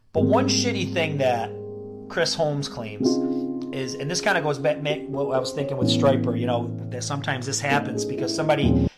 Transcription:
0.15 3.01 G#2 soft
0.15 3.01 G3 soft
0.15 3.02 A#3 soft
0.20 3.00 C4 soft
3.00 5.80 C#3 soft
3.00 5.81 C4 soft
3.00 5.82 D#4 soft
3.06 5.83 F4 medium
4.90 5.25 G4 soft
5.13 5.55 G#4 soft
5.35 5.71 C5 soft
5.59 5.94 C#5 soft
5.81 8.64 A2 soft
5.81 8.65 E3 soft
5.81 8.65 B3 soft
5.81 7.70 C#4 soft
7.69 8.64 A3 soft
7.69 8.65 C#4 soft
7.69 8.40 D#4 soft
7.69 8.07 A4 soft
7.95 8.38 G#4 soft
8.17 8.54 E4 soft
8.42 8.78 D#4 soft
8.63 8.88 D#2 soft
8.63 8.88 A#2 soft
8.63 8.88 F3 soft
8.63 8.88 G#3 soft
8.63 8.88 C4 soft
8.67 8.88 C#4 soft

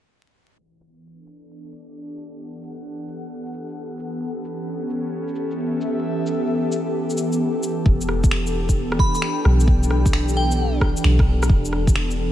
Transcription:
0.58 12.32 E3 medium
0.81 12.32 B3 medium
0.81 shaker soft
1.03 4.49 D4 medium
1.12 12.32 A4 medium
1.26 shaker medium
1.64 shaker soft
1.72 shaker medium
1.80 12.32 G4 medium
1.88 shaker soft
2.17 shaker medium
2.27 5.57 F#5 medium
2.63 shaker soft
3.08 shaker medium
3.46 shaker soft
3.53 shaker medium
3.69 shaker soft
3.99 shaker medium
4.37 7.85 C#4 medium
4.45 shaker medium
4.90 shaker medium
5.28 shaker soft
5.35 shaker medium
5.45 7.86 E5 medium
5.51 shaker soft
5.81 shaker soft
6.26 shaker soft
6.72 shaker soft
7.10 shaker soft
7.17 shaker medium
7.32 shaker soft
7.63 shaker medium
7.86 8.98 E1 medium
7.86 kick loud
8.01 shaker soft
8.09 cross-stick soft
8.24 kick loud
8.24 shaker medium
8.31 12.32 D4 medium
8.31 finger snap loud
8.47 shaker soft
8.59 12.32 G5 medium
8.69 kick medium
8.69 shaker medium
8.92 cross-stick medium
8.99 9.12 B5 medium
8.99 kick loud
9.15 9.38 B5 medium
9.15 shaker medium
9.22 finger snap medium
9.45 10.95 B1 medium
9.45 cross-stick medium
9.60 shaker medium
9.68 kick loud
9.83 shaker soft
9.90 cross-stick soft
10.06 kick loud
10.06 shaker medium
10.13 finger snap loud
10.29 shaker soft
10.37 10.74 G5 medium
10.51 shaker medium
10.81 kick medium
10.81 cross-stick medium
10.97 shaker medium
11.04 11.49 B1 medium
11.04 finger snap loud
11.19 kick loud
11.19 cross-stick soft
11.43 cross-stick medium
11.43 shaker medium
11.49 12.32 E1 loud
11.49 kick loud
11.65 shaker soft
11.73 cross-stick soft
11.87 kick loud
11.87 shaker medium
11.96 finger snap loud
12.11 shaker soft
12.19 12.32 E5 medium

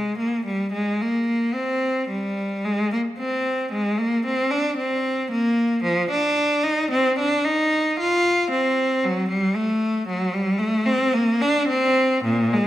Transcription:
0.00 0.19 G#3 medium
0.18 0.45 A#3 medium
0.46 0.73 G3 medium
0.73 1.00 G#3 medium
1.02 1.55 A#3 medium
1.54 2.09 C4 medium
2.09 2.63 G3 medium
2.65 2.91 G#3 medium
2.92 3.00 A#3 medium
3.19 3.70 C4 medium
3.72 3.98 G#3 medium
4.00 4.25 A#3 medium
4.26 4.51 C4 medium
4.51 4.77 D4 medium
4.77 5.29 C4 medium
5.31 5.83 A#3 medium
5.83 6.09 F3 medium
6.11 6.63 D4 medium
6.64 6.90 D#4 medium
6.91 7.16 C4 medium
7.19 7.44 D4 medium
7.45 7.97 D#4 medium
8.00 8.50 F4 medium
8.51 9.02 C4 medium
9.04 9.30 F#3 medium
9.29 9.55 G3 medium
9.56 10.08 A3 medium
10.08 10.34 F#3 medium
10.34 10.60 G3 medium
10.59 10.86 A3 medium
10.86 11.13 C4 medium
11.14 11.41 A#3 medium
11.42 11.69 D4 medium
11.68 12.24 C4 medium
12.24 12.52 A#2 medium
12.53 12.67 G#3 medium

